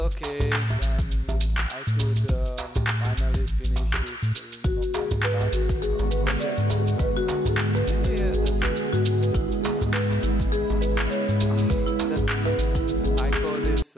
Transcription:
0.11 shaker soft
0.23 djembe slap medium
0.23 shaker medium
0.39 0.77 A2 medium
0.39 djembe tone soft
0.39 djembe bass medium
0.39 shaker soft
0.53 clap medium
0.53 shaker soft
0.70 djembe slap soft
0.70 djembe tone medium
0.70 shaker soft
0.81 1.22 A1 loud
0.81 shaker medium
0.99 kick loud
0.99 shaker soft
1.11 shaker soft
1.27 1.65 A1 loud
1.27 djembe tone medium
1.27 shaker soft
1.41 shaker medium
1.58 clap medium
1.58 shaker soft
1.70 shaker soft
1.87 2.25 A2 medium
1.87 shaker soft
1.99 djembe tone medium
1.99 shaker medium
2.16 djembe tone soft
2.16 shaker soft
2.29 2.42 A1 loud
2.29 kick loud
2.29 shaker soft
2.45 shaker soft
2.58 djembe slap medium
2.58 shaker medium
2.75 3.13 A2 medium
2.75 djembe tone soft
2.75 djembe bass loud
2.75 shaker soft
2.87 clap medium
2.87 shaker soft
3.04 djembe slap soft
3.04 djembe tone medium
3.04 shaker soft
3.17 3.58 A1 loud
3.17 shaker medium
3.34 kick medium
3.34 shaker soft
3.47 shaker soft
3.63 4.01 A1 loud
3.63 shaker soft
3.76 djembe tone medium
3.76 shaker medium
3.94 clap medium
3.94 djembe bass medium
3.94 shaker soft
4.07 shaker soft
4.22 4.32 A2 loud
4.22 shaker soft
4.35 shaker medium
4.52 shaker soft
4.64 4.78 G#1 loud
4.64 9.31 D3 medium
4.64 13.82 G#3 medium
4.64 13.82 B3 medium
4.64 4.74 F#4 medium
4.64 6.98 F#4 medium
4.64 kick loud
4.64 shaker soft
4.82 shaker soft
4.94 5.10 G#4 medium
4.94 djembe slap medium
4.94 shaker medium
5.10 5.48 G#2 medium
5.10 djembe tone soft
5.10 djembe bass medium
5.10 shaker soft
5.23 5.52 B4 loud
5.23 clap medium
5.23 shaker soft
5.40 djembe slap soft
5.40 djembe tone medium
5.40 shaker soft
5.52 5.93 G#1 loud
5.52 5.69 F#4 medium
5.52 shaker medium
5.69 kick loud
5.69 shaker soft
5.82 5.98 G#4 medium
5.82 shaker soft
5.99 6.36 G#1 loud
5.99 djembe tone medium
5.99 shaker soft
6.11 6.27 B4 medium
6.11 shaker medium
6.28 clap medium
6.28 shaker soft
6.40 6.50 D5 medium
6.40 shaker soft
6.57 6.95 G#2 medium
6.57 shaker soft
6.70 6.86 G#4 medium
6.70 djembe tone medium
6.70 shaker medium
6.87 djembe tone soft
6.87 shaker soft
6.99 7.13 G#1 loud
6.99 9.33 G#4 medium
6.99 7.15 B4 medium
6.99 kick loud
6.99 shaker soft
7.17 7.28 F#4 loud
7.17 shaker soft
7.28 djembe slap medium
7.28 shaker medium
7.45 7.83 G#2 medium
7.45 7.74 G#4 medium
7.45 djembe tone soft
7.45 djembe bass medium
7.45 shaker soft
7.58 clap medium
7.58 shaker soft
7.75 7.87 B4 loud
7.75 djembe slap soft
7.75 djembe tone medium
7.75 shaker soft
7.87 8.28 G#1 medium
7.87 shaker medium
8.04 8.17 F#4 medium
8.04 kick medium
8.04 shaker soft
8.17 shaker soft
8.33 8.71 G#1 loud
8.33 8.41 G#4 medium
8.33 shaker soft
8.46 djembe tone medium
8.46 shaker medium
8.63 8.75 B4 medium
8.63 clap medium
8.63 djembe bass medium
8.63 shaker soft
8.76 shaker soft
8.93 9.30 G#2 loud
8.93 9.05 F#4 loud
8.93 shaker soft
9.06 shaker medium
9.22 9.34 B4 medium
9.22 shaker soft
9.34 9.48 G#1 loud
9.34 13.82 C#3 medium
9.34 13.82 E4 medium
9.34 9.44 E4 medium
9.34 kick loud
9.34 shaker soft
9.52 shaker soft
9.64 9.80 G#4 medium
9.64 djembe slap medium
9.64 shaker medium
9.81 10.19 G#2 medium
9.81 djembe tone soft
9.81 djembe bass medium
9.81 shaker soft
9.93 10.22 B4 loud
9.93 clap medium
9.93 shaker soft
10.11 djembe slap soft
10.11 djembe tone medium
10.11 shaker soft
10.23 10.64 G#1 loud
10.23 10.39 E4 medium
10.23 shaker medium
10.40 kick medium
10.40 shaker soft
10.52 10.68 G#4 loud
10.52 shaker soft
10.69 11.07 G#1 loud
10.69 djembe tone medium
10.69 shaker soft
10.81 10.98 B4 medium
10.81 shaker medium
10.99 clap medium
10.99 shaker soft
11.10 11.20 C#5 medium
11.10 shaker soft
11.28 11.66 G#2 medium
11.28 shaker soft
11.40 11.56 G#4 medium
11.40 djembe tone medium
11.40 shaker medium
11.58 djembe tone soft
11.58 shaker soft
11.70 11.83 G#1 loud
11.70 11.86 B4 loud
11.70 kick loud
11.70 shaker soft
11.86 11.99 E4 medium
11.86 shaker soft
12.00 djembe slap medium
12.00 shaker medium
12.16 12.54 G#2 medium
12.16 12.44 G#4 medium
12.16 kick medium
12.16 djembe tone soft
12.16 djembe bass medium
12.16 shaker soft
12.29 clap medium
12.29 shaker soft
12.45 12.58 B4 loud
12.45 djembe slap soft
12.45 djembe tone medium
12.45 shaker soft
12.58 12.99 G#1 loud
12.58 shaker medium
12.75 12.87 E4 medium
12.75 kick medium
12.75 shaker soft
12.88 shaker soft
13.04 13.42 G#1 loud
13.04 13.12 G#4 medium
13.04 shaker soft
13.18 shaker medium
13.33 13.45 G#4 medium
13.33 clap medium
13.33 djembe bass medium
13.33 shaker soft
13.47 shaker soft
13.63 13.82 G#1 medium
13.63 13.75 E4 medium
13.63 shaker soft
13.77 shaker medium

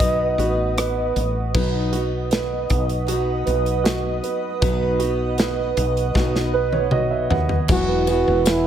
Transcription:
0.00 0.35 B1 medium
0.00 0.39 F#3 medium
0.00 0.78 B3 medium
0.00 0.39 B3 medium
0.00 0.39 D#4 medium
0.00 0.39 F#4 medium
0.00 1.51 B4 medium
0.00 0.37 B4 medium
0.00 1.17 D#5 loud
0.00 1.51 D#5 medium
0.00 1.52 F#5 medium
0.00 1.51 D#6 medium
0.00 kick medium
0.00 closed hi-hat medium
0.38 1.12 A1 medium
0.38 1.55 B3 soft
0.38 1.56 D#4 soft
0.38 1.51 F#4 medium
0.38 1.56 B4 medium
0.38 closed hi-hat medium
0.78 1.52 B3 medium
0.78 cross-stick loud
0.78 closed hi-hat medium
1.16 1.52 A1 medium
1.16 closed hi-hat medium
1.54 2.66 B1 loud
1.54 1.93 B2 medium
1.54 1.93 F#3 medium
1.54 2.30 B3 medium
1.54 1.93 B3 medium
1.54 1.93 D#4 medium
1.54 7.66 B4 medium
1.54 1.91 B4 medium
1.54 7.66 D#5 medium
1.54 7.66 F#5 medium
1.54 7.66 D#6 medium
1.54 kick loud
1.54 crash medium
1.92 3.09 B3 soft
1.92 3.09 D#4 medium
1.92 3.07 F#4 soft
1.92 3.13 B4 medium
1.92 closed hi-hat medium
2.31 3.44 B3 medium
2.31 snare loud
2.31 closed hi-hat medium
2.70 3.43 B1 loud
2.70 kick medium
2.70 closed hi-hat medium
2.89 closed hi-hat medium
3.07 4.62 F#3 medium
3.07 4.63 B3 medium
3.07 3.82 F#4 medium
3.07 closed hi-hat medium
3.12 4.62 D#4 medium
3.12 4.64 B4 medium
3.46 4.20 B1 medium
3.46 4.22 B3 medium
3.46 closed hi-hat medium
3.66 closed hi-hat soft
3.84 4.98 F#4 medium
3.84 snare loud
3.84 closed hi-hat medium
4.23 4.60 B3 medium
4.23 closed hi-hat medium
4.61 5.73 B1 loud
4.61 5.00 B2 medium
4.61 5.01 F#3 medium
4.61 5.36 B3 medium
4.61 5.01 B3 medium
4.61 5.01 D#4 medium
4.61 4.99 B4 loud
4.61 kick loud
4.61 closed hi-hat medium
4.99 6.17 D#4 medium
4.99 6.14 F#4 medium
4.99 6.20 B4 medium
4.99 closed hi-hat medium
5.03 6.16 B3 medium
5.38 6.53 B3 medium
5.38 snare loud
5.38 closed hi-hat medium
5.77 6.13 B1 loud
5.77 closed hi-hat medium
5.97 closed hi-hat medium
6.14 7.27 B1 loud
6.14 7.70 F#3 medium
6.14 7.70 B3 medium
6.14 6.90 F#4 medium
6.14 kick medium
6.14 snare medium
6.19 7.71 D#4 medium
6.19 7.71 B4 medium
6.36 snare medium
6.54 7.29 B3 medium
6.54 6.72 B4 medium
6.73 6.91 C#5 medium
6.73 high tom medium
6.91 7.67 F#4 medium
6.91 7.10 D#5 medium
6.91 mid tom medium
7.11 7.29 E5 medium
7.30 7.67 D#2 medium
7.30 7.68 B3 medium
7.30 7.66 F#5 medium
7.30 floor tom loud
7.49 floor tom medium
7.68 8.23 E1 loud
7.68 8.05 E3 medium
7.68 8.08 E3 medium
7.68 8.08 F#3 medium
7.68 8.09 B3 medium
7.68 8.08 E4 medium
7.68 8.06 F#4 medium
7.68 8.07 F#4 medium
7.68 8.66 B4 medium
7.68 8.66 E5 medium
7.68 8.66 F#5 medium
7.68 8.66 E6 medium
7.68 kick loud
7.68 crash medium
7.68 tambourine soft
7.88 8.25 B3 medium
8.07 8.44 E3 medium
8.07 8.66 E4 soft
8.07 8.66 F#4 medium
8.07 8.52 F#4 medium
8.07 ride medium
8.07 tambourine soft
8.11 8.66 B3 soft
8.26 8.66 E1 medium
8.26 8.64 B3 soft
8.46 8.66 E3 medium
8.46 snare loud
8.46 ride medium
8.46 tambourine medium
8.51 8.66 E4 medium

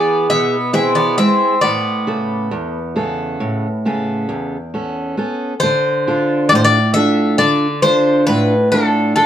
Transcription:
0.00 0.26 E3 medium
0.00 0.26 B3 medium
0.00 0.55 B3 soft
0.00 0.55 E4 soft
0.00 0.56 G#4 medium
0.00 0.26 D5 medium
0.30 1.16 B2 medium
0.30 0.71 B3 medium
0.30 0.71 E5 medium
0.73 0.94 C4 medium
0.73 1.17 E4 soft
0.73 1.17 G#4 medium
0.73 1.44 B4 soft
0.73 0.94 E5 medium
0.95 1.16 B3 medium
0.95 1.16 D5 medium
1.18 1.53 G#3 soft
1.18 1.59 C4 medium
1.18 1.53 E4 soft
1.18 1.54 G#4 medium
1.18 1.59 E5 medium
1.61 2.49 A2 medium
1.61 4.69 B3 medium
1.61 4.69 D5 medium
2.07 2.51 C#3 soft
2.07 2.78 B3 soft
2.07 2.78 A4 medium
2.51 3.37 E2 medium
2.96 3.67 C#3 medium
2.96 3.67 B3 soft
2.96 3.67 A4 medium
3.40 4.26 A2 medium
3.85 4.56 C#3 soft
3.85 4.56 B3 soft
3.85 4.56 A4 medium
4.29 5.15 E2 medium
4.74 5.16 B3 soft
4.74 5.17 C#4 soft
4.74 5.17 A4 medium
5.17 5.53 B3 soft
5.17 5.53 C#4 soft
5.17 5.53 A4 medium
5.60 6.48 D3 medium
5.60 6.49 C5 medium
6.07 6.78 D4 soft
6.07 6.78 F4 soft
6.07 6.78 A4 soft
6.49 7.37 A2 medium
6.49 6.55 D5 loud
6.55 6.63 C5 medium
6.65 6.93 D5 loud
6.94 7.66 D4 soft
6.94 7.66 F4 soft
6.94 7.66 A4 medium
6.94 7.35 E5 loud
7.38 8.24 D3 medium
7.38 7.80 D5 loud
7.82 8.54 D4 soft
7.82 8.54 F4 medium
7.82 8.54 A4 medium
7.82 8.26 C5 loud
8.27 9.13 A2 medium
8.27 8.68 B4 loud
8.72 9.15 D4 medium
8.72 9.16 F4 soft
8.72 9.13 A4 medium
8.72 9.16 A4 medium
9.16 9.26 D4 medium
9.16 9.26 F4 soft
9.16 9.26 A4 medium

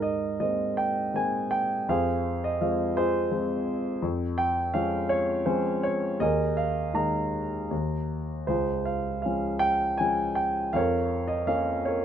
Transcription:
0.00 1.85 G#2 soft
0.00 0.76 D#4 soft
0.00 1.91 A#4 medium
0.00 0.39 D#5 medium
0.40 1.13 G#3 soft
0.40 1.13 A#3 soft
0.40 1.13 C4 soft
0.40 0.79 D#5 medium
0.77 1.12 G5 medium
1.14 1.86 G#3 soft
1.14 1.86 A#3 soft
1.14 1.86 C4 soft
1.14 1.53 G#5 medium
1.51 1.89 G5 medium
1.89 3.99 F2 medium
1.89 2.93 G#4 medium
1.89 2.93 C5 medium
1.89 2.45 F5 medium
2.44 2.60 D#5 medium
2.61 3.29 F3 soft
2.61 3.30 G#3 soft
2.61 3.30 C4 soft
2.61 2.98 F5 medium
2.97 3.99 F4 medium
2.97 3.99 G#4 soft
2.97 3.63 C5 medium
3.31 4.01 F3 soft
3.31 4.01 G#3 soft
3.31 4.01 C4 soft
4.02 6.17 F2 medium
4.38 4.72 G5 medium
4.73 5.44 F3 soft
4.73 5.45 G#3 soft
4.73 5.45 C#4 soft
4.73 5.12 F5 medium
5.09 5.48 C#5 medium
5.45 6.18 F3 medium
5.45 6.18 G#3 soft
5.45 6.18 C#4 medium
5.45 5.84 C5 medium
5.83 6.22 C#5 medium
6.20 7.67 D#2 medium
6.20 7.30 G#4 medium
6.20 7.30 A#4 medium
6.20 6.59 D#5 medium
6.57 6.96 F5 medium
6.94 7.68 D#3 soft
6.94 7.69 G#3 soft
6.94 7.69 A#3 soft
6.94 8.06 D#5 soft
6.94 8.06 A#5 medium
7.71 8.46 D#2 medium
8.47 10.70 C#2 soft
8.47 9.59 F4 soft
8.47 9.59 G#4 soft
8.47 8.88 C5 medium
8.85 9.21 F5 medium
9.22 9.98 F3 soft
9.22 9.98 G#3 soft
9.22 9.98 C#4 soft
9.22 9.58 F5 medium
9.59 10.00 G5 medium
9.98 10.72 F3 soft
9.98 10.72 G#3 soft
9.98 10.73 C#4 soft
9.98 10.38 G#5 medium
10.35 10.75 G5 medium
10.73 12.04 F2 medium
10.73 11.83 A#4 medium
10.73 11.82 C#5 medium
10.73 11.25 F5 medium
11.28 11.46 D#5 medium
11.47 12.04 A#3 soft
11.47 12.04 C#4 soft
11.47 11.82 F5 medium
11.85 12.04 A#4 soft
11.85 12.04 C#5 medium

